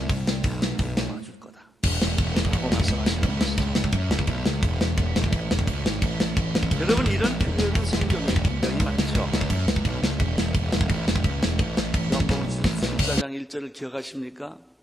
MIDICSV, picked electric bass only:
0, 0, Header, 1, 2, 480
1, 0, Start_track
1, 0, Tempo, 348635
1, 609, Time_signature, 4, 2, 24, 8
1, 18199, End_track
2, 0, Start_track
2, 0, Title_t, "Picked electric bass"
2, 0, Program_c, 0, 34
2, 131, Note_on_c, 0, 36, 85
2, 613, Note_off_c, 0, 36, 0
2, 613, Note_on_c, 0, 35, 101
2, 998, Note_off_c, 0, 35, 0
2, 1092, Note_on_c, 0, 35, 83
2, 1478, Note_off_c, 0, 35, 0
2, 2531, Note_on_c, 0, 28, 97
2, 2747, Note_off_c, 0, 28, 0
2, 2766, Note_on_c, 0, 28, 90
2, 2984, Note_off_c, 0, 28, 0
2, 3007, Note_on_c, 0, 28, 84
2, 3225, Note_off_c, 0, 28, 0
2, 3238, Note_on_c, 0, 28, 99
2, 3460, Note_off_c, 0, 28, 0
2, 3494, Note_on_c, 0, 33, 94
2, 3709, Note_off_c, 0, 33, 0
2, 3729, Note_on_c, 0, 28, 96
2, 3946, Note_off_c, 0, 28, 0
2, 3969, Note_on_c, 0, 37, 98
2, 4186, Note_off_c, 0, 37, 0
2, 4207, Note_on_c, 0, 28, 86
2, 4451, Note_on_c, 0, 37, 105
2, 4472, Note_off_c, 0, 28, 0
2, 4667, Note_off_c, 0, 37, 0
2, 4691, Note_on_c, 0, 37, 99
2, 4906, Note_off_c, 0, 37, 0
2, 4927, Note_on_c, 0, 37, 93
2, 5144, Note_off_c, 0, 37, 0
2, 5169, Note_on_c, 0, 37, 99
2, 5385, Note_off_c, 0, 37, 0
2, 5410, Note_on_c, 0, 42, 91
2, 5625, Note_off_c, 0, 42, 0
2, 5650, Note_on_c, 0, 37, 106
2, 5865, Note_off_c, 0, 37, 0
2, 5887, Note_on_c, 0, 35, 93
2, 6103, Note_off_c, 0, 35, 0
2, 6142, Note_on_c, 0, 37, 90
2, 6351, Note_off_c, 0, 37, 0
2, 6372, Note_on_c, 0, 28, 98
2, 6585, Note_off_c, 0, 28, 0
2, 6620, Note_on_c, 0, 28, 93
2, 6829, Note_off_c, 0, 28, 0
2, 6854, Note_on_c, 0, 28, 97
2, 7066, Note_off_c, 0, 28, 0
2, 7097, Note_on_c, 0, 28, 100
2, 7307, Note_off_c, 0, 28, 0
2, 7338, Note_on_c, 0, 33, 91
2, 7547, Note_off_c, 0, 33, 0
2, 7577, Note_on_c, 0, 28, 103
2, 7787, Note_off_c, 0, 28, 0
2, 7811, Note_on_c, 0, 37, 88
2, 8023, Note_off_c, 0, 37, 0
2, 8052, Note_on_c, 0, 32, 88
2, 8264, Note_off_c, 0, 32, 0
2, 8295, Note_on_c, 0, 33, 97
2, 8505, Note_off_c, 0, 33, 0
2, 8537, Note_on_c, 0, 33, 93
2, 8746, Note_off_c, 0, 33, 0
2, 8773, Note_on_c, 0, 33, 92
2, 8983, Note_off_c, 0, 33, 0
2, 9015, Note_on_c, 0, 33, 94
2, 9224, Note_off_c, 0, 33, 0
2, 9245, Note_on_c, 0, 37, 85
2, 9459, Note_off_c, 0, 37, 0
2, 9488, Note_on_c, 0, 33, 96
2, 9700, Note_off_c, 0, 33, 0
2, 9723, Note_on_c, 0, 30, 89
2, 9937, Note_off_c, 0, 30, 0
2, 9955, Note_on_c, 0, 33, 92
2, 10198, Note_off_c, 0, 33, 0
2, 10198, Note_on_c, 0, 28, 95
2, 10414, Note_off_c, 0, 28, 0
2, 10440, Note_on_c, 0, 28, 91
2, 10654, Note_off_c, 0, 28, 0
2, 10673, Note_on_c, 0, 28, 93
2, 10890, Note_off_c, 0, 28, 0
2, 10913, Note_on_c, 0, 28, 98
2, 11130, Note_off_c, 0, 28, 0
2, 11154, Note_on_c, 0, 33, 88
2, 11371, Note_off_c, 0, 33, 0
2, 11405, Note_on_c, 0, 28, 103
2, 11617, Note_off_c, 0, 28, 0
2, 11637, Note_on_c, 0, 37, 90
2, 11852, Note_off_c, 0, 37, 0
2, 11875, Note_on_c, 0, 36, 84
2, 12091, Note_off_c, 0, 36, 0
2, 12114, Note_on_c, 0, 37, 106
2, 12330, Note_off_c, 0, 37, 0
2, 12364, Note_on_c, 0, 37, 90
2, 12576, Note_off_c, 0, 37, 0
2, 12597, Note_on_c, 0, 37, 92
2, 12812, Note_off_c, 0, 37, 0
2, 12842, Note_on_c, 0, 37, 96
2, 13054, Note_off_c, 0, 37, 0
2, 13082, Note_on_c, 0, 42, 93
2, 13294, Note_off_c, 0, 42, 0
2, 13310, Note_on_c, 0, 37, 101
2, 13528, Note_off_c, 0, 37, 0
2, 13563, Note_on_c, 0, 35, 94
2, 13775, Note_off_c, 0, 35, 0
2, 13796, Note_on_c, 0, 37, 87
2, 14011, Note_off_c, 0, 37, 0
2, 14042, Note_on_c, 0, 28, 99
2, 14254, Note_off_c, 0, 28, 0
2, 14282, Note_on_c, 0, 28, 93
2, 14495, Note_off_c, 0, 28, 0
2, 14527, Note_on_c, 0, 28, 97
2, 14737, Note_off_c, 0, 28, 0
2, 14769, Note_on_c, 0, 28, 101
2, 14978, Note_off_c, 0, 28, 0
2, 15000, Note_on_c, 0, 33, 91
2, 15213, Note_off_c, 0, 33, 0
2, 15241, Note_on_c, 0, 28, 93
2, 15454, Note_off_c, 0, 28, 0
2, 15485, Note_on_c, 0, 37, 101
2, 15696, Note_off_c, 0, 37, 0
2, 15733, Note_on_c, 0, 28, 93
2, 15941, Note_off_c, 0, 28, 0
2, 15962, Note_on_c, 0, 33, 96
2, 16175, Note_off_c, 0, 33, 0
2, 16210, Note_on_c, 0, 33, 94
2, 16420, Note_off_c, 0, 33, 0
2, 16443, Note_on_c, 0, 33, 89
2, 16656, Note_off_c, 0, 33, 0
2, 16688, Note_on_c, 0, 33, 90
2, 16899, Note_off_c, 0, 33, 0
2, 16925, Note_on_c, 0, 35, 97
2, 17138, Note_off_c, 0, 35, 0
2, 17158, Note_on_c, 0, 35, 96
2, 17374, Note_off_c, 0, 35, 0
2, 17412, Note_on_c, 0, 33, 98
2, 17622, Note_off_c, 0, 33, 0
2, 17637, Note_on_c, 0, 35, 84
2, 17855, Note_off_c, 0, 35, 0
2, 17888, Note_on_c, 0, 37, 100
2, 18189, Note_off_c, 0, 37, 0
2, 18199, End_track
0, 0, End_of_file